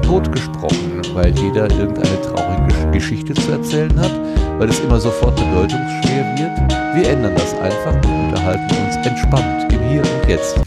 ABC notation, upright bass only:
X:1
M:4/4
L:1/16
Q:"Swing 16ths" 1/4=90
K:Ebdor
V:1 name="Upright bass" clef=bass
E,,2 z4 z D,, z2 E,,2 z3 D,, | E,,2 z4 z D,, z2 E,,2 z3 D,, | E,,2 z4 z C,, z2 E,,2 z3 D,, | E,,2 z4 z D,, z2 E,,2 z3 D,, |]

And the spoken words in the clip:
Tod gesprochen? Weil jeder irgendeine traurige Sch- Geschichte zu erzählen hat, weil es immer sofort bedeutungsschwer wird. Wir ändern das einfach und unterhalten uns entspannt im Hier und Jetzt.